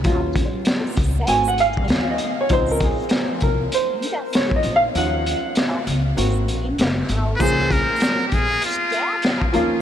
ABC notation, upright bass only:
X:1
M:4/4
L:1/16
Q:"Swing 16ths" 1/4=98
K:Db
V:1 name="Upright bass" clef=bass
E,,3 z3 D,,2 A,,,4 E,,2 z2 | D,,3 z3 C,,2 z6 B,,,2 | E,,3 z3 D,,2 A,,,2 B,,,2 G,,,2 A,,,2 | D,,3 z3 B,,,2 z6 E,,2 |]